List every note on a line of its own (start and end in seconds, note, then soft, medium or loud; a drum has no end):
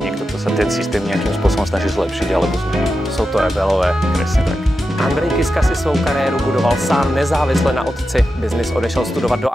0.00 0.27 C#3 medium
0.00 0.13 G#3 medium
0.00 0.14 B3 medium
0.00 0.14 E4 medium
0.00 0.18 E4 medium
0.17 0.34 G#3 medium
0.17 ride soft
0.29 0.60 G#2 medium
0.29 0.50 B3 medium
0.29 kick soft
0.29 hi-hat pedal medium
0.29 ride medium
0.48 0.90 G#3 medium
0.48 0.90 B3 medium
0.48 0.65 D#4 medium
0.48 0.91 E4 medium
0.48 ride medium
0.61 0.92 B2 medium
0.61 0.82 E4 loud
0.61 kick soft
0.61 ride medium
0.81 0.99 G#3 medium
0.81 ride soft
0.93 1.24 F#2 medium
0.93 kick soft
0.93 hi-hat pedal medium
0.93 ride medium
0.97 1.14 B3 medium
1.04 snare soft
1.12 1.54 B3 medium
1.12 1.54 C#4 medium
1.12 1.55 D#4 medium
1.12 1.30 D#4 medium
1.12 1.55 E4 medium
1.12 1.55 G#4 medium
1.12 snare soft
1.12 ride soft
1.25 1.56 G#2 medium
1.25 1.59 E4 medium
1.25 kick soft
1.25 ride medium
1.45 1.56 G#3 medium
1.45 1.56 B3 medium
1.45 1.57 E4 medium
1.45 kick medium
1.45 ride soft
1.57 1.88 E2 medium
1.57 kick soft
1.57 hi-hat pedal medium
1.57 ride medium
1.76 1.87 B3 medium
1.76 1.88 C#4 medium
1.76 1.88 D#4 medium
1.76 1.94 D#4 medium
1.76 1.88 E4 medium
1.76 1.88 G#4 medium
1.76 ride soft
1.89 2.20 C#2 medium
1.89 2.44 E4 loud
1.89 kick soft
1.89 ride medium
2.09 ride soft
2.20 2.52 B1 medium
2.20 2.53 B3 medium
2.20 2.53 C#4 medium
2.20 2.53 D#4 medium
2.20 2.53 E4 medium
2.20 2.53 G#4 medium
2.20 kick soft
2.20 hi-hat pedal medium
2.20 ride medium
2.42 2.58 F4 medium
2.42 snare soft
2.42 ride soft
2.53 2.84 G#1 medium
2.53 2.78 F#4 loud
2.53 kick soft
2.53 ride medium
2.72 2.84 F#3 medium
2.72 3.15 G#3 medium
2.72 3.15 C4 medium
2.72 2.85 C4 medium
2.72 3.15 D#4 medium
2.72 2.85 D#4 medium
2.72 3.15 F#4 medium
2.72 3.15 G#4 medium
2.72 ride medium
2.77 2.92 E4 loud
2.86 3.17 C2 medium
2.86 kick soft
2.86 hi-hat pedal medium
2.86 ride medium
2.91 3.07 D#4 medium
3.05 3.23 C#4 medium
3.05 ride medium
3.17 3.28 C#2 medium
3.17 kick soft
3.17 ride medium
3.22 3.39 C4 loud
3.28 3.39 C2 medium
3.37 3.49 G#1 medium
3.37 3.46 D#4 loud
3.37 ride soft
3.50 3.81 D2 medium
3.50 kick soft
3.50 hi-hat pedal medium
3.50 ride medium
3.70 ride medium
3.82 4.13 D#2 medium
3.82 4.19 G#4 medium
3.82 kick soft
3.82 ride medium
4.02 4.13 F#3 medium
4.02 4.14 C4 medium
4.02 4.14 D#4 medium
4.02 ride medium
4.14 4.45 E2 loud
4.14 4.34 F#4 medium
4.14 kick soft
4.14 snare soft
4.14 hi-hat pedal medium
4.14 ride medium
4.34 4.51 E4 medium
4.34 kick medium
4.34 ride medium
4.46 4.64 F#2 medium
4.46 4.84 D#4 medium
4.46 kick soft
4.46 snare soft
4.46 ride medium
4.66 4.72 F#2 soft
4.66 kick medium
4.66 ride soft
4.78 5.09 G#2 medium
4.78 kick soft
4.78 hi-hat pedal medium
4.78 ride medium
4.82 5.16 F#4 medium
4.89 snare soft
4.98 5.40 B3 medium
4.98 5.40 C#4 medium
4.98 5.40 D#4 medium
4.98 5.40 E4 medium
4.98 5.40 G#4 medium
4.98 snare soft
4.98 ride soft
5.10 5.20 C#2 medium
5.10 kick soft
5.10 ride medium
5.15 5.47 B4 loud
5.21 5.32 B1 medium
5.30 5.41 G#1 medium
5.30 5.41 B3 medium
5.30 5.41 E4 medium
5.30 5.42 G#4 medium
5.30 ride medium
5.42 5.60 D#2 medium
5.42 5.63 G#4 medium
5.42 kick soft
5.42 hi-hat pedal medium
5.42 ride medium
5.61 5.68 D#2 soft
5.61 5.73 B3 medium
5.61 5.73 C#4 medium
5.61 5.73 D#4 medium
5.61 5.73 E4 medium
5.61 5.79 F#4 loud
5.61 5.74 G#4 medium
5.61 kick medium
5.61 ride medium
5.74 6.05 E2 medium
5.74 6.09 E4 medium
5.74 kick soft
5.74 ride medium
5.94 snare medium
5.94 ride soft
6.06 6.38 F#2 medium
6.06 6.54 B3 medium
6.06 6.54 C#4 medium
6.06 6.54 D#4 medium
6.06 6.54 E4 medium
6.06 6.55 G#4 medium
6.06 6.42 G#4 medium
6.06 kick soft
6.06 hi-hat pedal medium
6.06 ride medium
6.27 ride soft
6.39 6.70 G#2 loud
6.39 6.74 C#5 loud
6.39 kick soft
6.39 ride medium
6.58 snare soft
6.58 ride soft
6.70 7.02 F#2 loud
6.70 7.18 B3 medium
6.70 7.19 C#4 medium
6.70 7.18 D#4 medium
6.70 7.19 E4 medium
6.70 7.19 G#4 medium
6.70 6.91 B4 loud
6.70 kick soft
6.70 hi-hat pedal soft
6.70 ride medium
6.81 snare soft
6.90 7.07 A4 medium
6.90 snare medium
6.90 ride soft
7.03 7.34 E2 medium
7.03 7.39 G#4 medium
7.03 kick soft
7.03 ride medium
7.22 ride soft
7.34 7.66 D#2 medium
7.34 7.55 G#4 loud
7.34 7.62 B4 medium
7.34 kick soft
7.34 hi-hat pedal medium
7.34 ride medium
7.54 7.66 B3 medium
7.54 7.66 C#4 medium
7.54 7.66 D#4 medium
7.54 7.67 E4 medium
7.54 7.67 G#4 medium
7.54 8.00 B4 loud
7.54 snare medium
7.54 ride medium
7.67 7.98 C#2 medium
7.67 7.85 B3 medium
7.67 7.85 E4 medium
7.67 7.85 G#4 medium
7.67 kick soft
7.67 ride soft
7.87 ride soft
7.99 8.30 B1 medium
7.99 8.18 B4 medium
7.99 kick soft
7.99 hi-hat pedal medium
7.99 ride medium
8.18 8.49 G#4 medium
8.18 kick medium
8.18 ride medium
8.30 8.62 D#2 medium
8.51 8.93 B3 soft
8.51 8.94 E4 medium
8.51 8.94 G#4 medium
8.51 ride soft
8.63 8.94 E2 medium
8.63 8.85 F#4 medium
8.63 kick soft
8.63 hi-hat pedal medium
8.63 ride medium
8.83 8.90 E4 medium
8.83 ride soft
8.95 9.27 F#2 medium
8.95 9.13 F#3 medium
8.95 9.13 C#4 medium
8.95 9.13 E4 medium
8.95 9.14 A4 medium
8.95 kick soft
8.95 ride medium
9.06 snare soft
9.15 9.26 E4 medium
9.15 snare soft
9.15 ride soft
9.28 9.46 G#2 medium
9.28 9.46 F#4 medium
9.28 kick soft
9.28 hi-hat pedal soft
9.28 ride medium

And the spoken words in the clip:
niekto, kto sa ten systém nejakým spôsobom snaží zlepšiť alebo zmeniť. Jsou to rebelové. Presne tak. Andrej Kiska si svou kariéru budoval sám nezávisle na otci. Biznis odešel studovat do